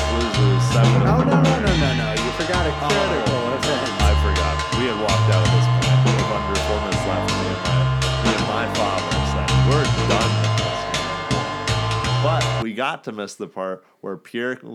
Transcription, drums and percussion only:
0.20 ride soft
0.34 kick soft
0.34 ride medium
0.71 hi-hat pedal medium
0.83 snare medium
0.95 mid tom medium
1.07 mid tom medium
1.19 mid tom medium
1.31 mid tom medium
1.44 snare medium
1.44 hi-hat pedal medium
1.67 kick medium
1.67 crash medium
1.80 kick soft
2.17 kick soft
2.17 hi-hat pedal medium
2.17 ride medium
2.40 ride soft
2.53 kick soft
2.53 ride medium
2.90 kick soft
2.90 hi-hat pedal medium
2.90 ride medium
3.26 kick soft
3.26 ride soft
3.63 kick soft
3.63 hi-hat pedal medium
3.63 ride medium
3.86 ride soft
3.99 kick soft
3.99 ride medium
4.36 kick soft
4.36 hi-hat pedal soft
4.36 ride medium
4.59 ride soft
4.72 kick soft
4.72 ride medium
5.08 kick soft
5.08 hi-hat pedal medium
5.08 ride medium
5.32 ride medium
5.45 kick soft
5.45 ride medium
5.82 kick soft
5.82 hi-hat pedal medium
5.82 ride medium
6.05 snare medium
6.19 kick soft
6.19 ride medium
6.55 kick soft
6.55 hi-hat pedal medium
6.55 ride medium
6.92 kick soft
6.92 ride medium
7.28 kick soft
7.28 hi-hat pedal medium
7.28 ride medium
7.65 kick soft
7.65 ride medium
8.02 kick soft
8.02 hi-hat pedal soft
8.02 ride medium
8.25 snare soft
8.25 ride soft
8.38 kick soft
8.38 ride medium
8.75 kick soft
8.75 hi-hat pedal medium
8.75 ride medium
8.98 ride soft
9.11 kick soft
9.11 ride medium
9.48 kick soft
9.48 hi-hat pedal medium
9.48 ride medium
9.71 ride medium
9.84 kick soft
9.84 ride medium
9.96 snare soft
10.09 snare soft
10.21 kick soft
10.21 hi-hat pedal medium
10.21 ride medium
10.44 ride soft
10.57 kick soft
10.57 ride medium
10.94 kick soft
10.94 hi-hat pedal medium
10.94 ride medium
11.30 kick soft
11.30 ride medium
11.67 kick soft
11.67 hi-hat pedal medium
11.67 ride medium
11.91 ride soft
12.04 kick soft
12.04 ride medium
12.41 kick soft
12.41 hi-hat pedal medium
12.41 ride medium

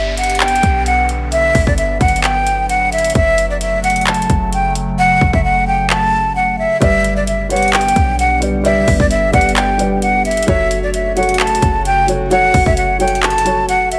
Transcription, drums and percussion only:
0.17 closed hi-hat medium
0.24 closed hi-hat medium
0.30 closed hi-hat medium
0.35 closed hi-hat medium
0.40 clap loud
0.40 closed hi-hat soft
0.48 closed hi-hat medium
0.56 closed hi-hat medium
0.63 kick medium
0.63 closed hi-hat medium
0.86 closed hi-hat medium
1.09 closed hi-hat medium
1.32 closed hi-hat medium
1.55 kick loud
1.55 open hi-hat medium
1.67 kick loud
1.78 closed hi-hat medium
2.01 kick loud
2.01 closed hi-hat medium
2.08 closed hi-hat medium
2.16 closed hi-hat medium
2.24 clap loud
2.24 closed hi-hat medium
2.47 closed hi-hat medium
2.69 closed hi-hat medium
2.92 closed hi-hat medium
2.98 closed hi-hat medium
3.04 closed hi-hat medium
3.10 closed hi-hat medium
3.15 kick loud
3.15 closed hi-hat medium
3.38 closed hi-hat medium
3.61 closed hi-hat medium
3.84 closed hi-hat medium
3.90 closed hi-hat medium
3.96 closed hi-hat medium
4.01 closed hi-hat medium
4.07 clap loud
4.07 closed hi-hat soft
4.14 closed hi-hat medium
4.22 closed hi-hat medium
4.30 kick medium
4.30 closed hi-hat medium
4.53 closed hi-hat medium
4.75 closed hi-hat medium
5.21 kick loud
5.33 kick loud
5.90 clap loud
6.82 kick loud
6.82 closed hi-hat medium
7.04 closed hi-hat medium
7.27 closed hi-hat medium
7.50 closed hi-hat medium
7.56 closed hi-hat medium
7.63 closed hi-hat medium
7.68 closed hi-hat medium
7.73 clap loud
7.73 closed hi-hat soft
7.81 closed hi-hat medium
7.88 closed hi-hat medium
7.96 kick medium
7.96 closed hi-hat medium
8.19 closed hi-hat medium
8.42 closed hi-hat medium
8.65 closed hi-hat medium
8.88 kick loud
8.88 open hi-hat medium
9.00 kick medium
9.11 closed hi-hat medium
9.34 kick loud
9.34 closed hi-hat medium
9.41 closed hi-hat medium
9.49 closed hi-hat medium
9.56 clap loud
9.56 closed hi-hat medium
9.79 closed hi-hat medium
10.02 closed hi-hat medium
10.25 closed hi-hat medium
10.31 closed hi-hat medium
10.37 closed hi-hat medium
10.43 closed hi-hat medium
10.48 kick loud
10.48 closed hi-hat medium
10.71 closed hi-hat medium
10.94 closed hi-hat medium
11.17 closed hi-hat medium
11.23 closed hi-hat medium
11.29 closed hi-hat medium
11.34 closed hi-hat medium
11.40 clap loud
11.40 closed hi-hat soft
11.47 closed hi-hat medium
11.55 closed hi-hat medium
11.62 kick medium
11.62 closed hi-hat medium
11.85 closed hi-hat medium
12.08 closed hi-hat medium
12.31 closed hi-hat medium
12.54 kick loud
12.54 open hi-hat medium
12.66 kick loud
12.77 closed hi-hat medium
13.00 closed hi-hat medium
13.08 closed hi-hat medium
13.15 closed hi-hat soft
13.23 clap loud
13.23 closed hi-hat soft
13.30 closed hi-hat medium
13.38 closed hi-hat medium
13.46 closed hi-hat medium
13.69 closed hi-hat medium
13.92 closed hi-hat medium

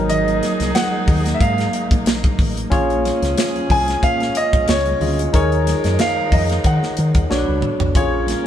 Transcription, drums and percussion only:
0.10 closed hi-hat medium
0.10 muted conga soft
0.10 low conga medium
0.27 closed hi-hat soft
0.27 muted conga soft
0.42 snare soft
0.42 closed hi-hat medium
0.42 high conga medium
0.60 snare soft
0.60 closed hi-hat medium
0.74 snare loud
0.74 closed hi-hat medium
0.74 muted conga soft
0.93 high conga soft
1.06 kick loud
1.06 open hi-hat medium
1.06 high conga medium
1.06 low conga medium
1.26 snare soft
1.26 closed hi-hat medium
1.41 kick loud
1.41 closed hi-hat medium
1.58 snare soft
1.58 closed hi-hat soft
1.73 closed hi-hat medium
1.91 kick loud
1.91 closed hi-hat medium
1.91 high conga medium
2.05 snare loud
2.05 closed hi-hat medium
2.05 muted conga soft
2.24 kick loud
2.24 closed hi-hat soft
2.24 muted conga soft
2.24 high conga medium
2.38 kick medium
2.38 open hi-hat medium
2.38 high conga medium
2.38 low conga medium
2.57 closed hi-hat medium
2.71 kick loud
2.71 closed hi-hat medium
2.71 low conga medium
2.89 closed hi-hat soft
2.89 muted conga soft
3.04 snare soft
3.04 closed hi-hat medium
3.04 high conga medium
3.23 snare soft
3.23 closed hi-hat medium
3.37 snare loud
3.37 closed hi-hat loud
3.37 muted conga soft
3.55 closed hi-hat soft
3.55 muted conga soft
3.55 high conga soft
3.69 kick medium
3.69 open hi-hat medium
3.69 high conga medium
3.69 low conga medium
3.88 snare soft
3.88 closed hi-hat medium
4.03 kick medium
4.03 closed hi-hat medium
4.20 snare soft
4.20 closed hi-hat soft
4.35 closed hi-hat medium
4.53 kick loud
4.53 closed hi-hat medium
4.53 high conga medium
4.68 snare loud
4.68 closed hi-hat medium
4.68 muted conga soft
4.86 closed hi-hat soft
4.86 high conga medium
5.00 open hi-hat medium
5.00 high conga medium
5.00 low conga medium
5.19 closed hi-hat medium
5.34 kick loud
5.34 closed hi-hat medium
5.34 low conga medium
5.52 closed hi-hat soft
5.67 snare soft
5.67 closed hi-hat medium
5.67 high conga medium
5.84 snare soft
5.84 closed hi-hat medium
5.99 snare loud
5.99 closed hi-hat medium
6.18 high conga soft
6.31 kick loud
6.31 open hi-hat medium
6.31 high conga medium
6.31 low conga medium
6.49 snare soft
6.49 closed hi-hat medium
6.64 kick medium
6.64 closed hi-hat medium
6.83 snare soft
6.97 closed hi-hat medium
7.14 kick loud
7.14 closed hi-hat medium
7.14 high conga medium
7.29 snare medium
7.29 muted conga soft
7.48 muted conga soft
7.48 high conga medium
7.61 mid tom medium
7.61 high conga medium
7.61 low conga medium
7.80 floor tom medium
7.95 kick loud
7.95 closed hi-hat medium
7.95 muted conga soft
7.95 low conga medium
8.27 snare soft
8.27 closed hi-hat medium
8.27 high conga medium

